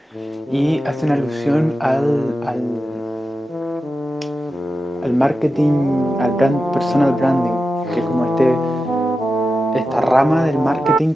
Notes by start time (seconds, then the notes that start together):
0.12 A2
0.46 C3
1.14 A#2
1.82 A#2
2.48 A2
3.49 E3
3.83 D3
4.50 F2
5.18 A2
5.51 G2 E3
5.84 F2 G3
6.18 E2
6.51 D2 F3
6.84 A2
7.18 F3
7.84 G#2 E3
8.18 A2
8.51 B2
8.85 G#2 B3
9.18 A2 A3
9.85 E2 C3
10.18 G2
10.52 F2 D3
10.85 A2 C3 A4